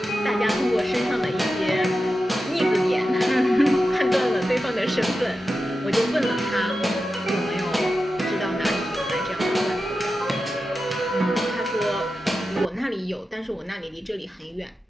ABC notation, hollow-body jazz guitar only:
X:1
M:4/4
L:1/8
Q:"Swing" 1/4=132
K:G#m
V:1 name="Hollow-body jazz guitar"
z8 | [F,B,D] z2 [F,B,D]3 z2 | [F,B,D] z2 [F,B,D] z [F,B,D] z2 | [G,B,E] z2 [G,B,E] z4 |
[G,B,E] z3 [G,B,E]3 z | z [G,B,E] z6 | z [F,B,D] z4 z [E,B,=DG] |]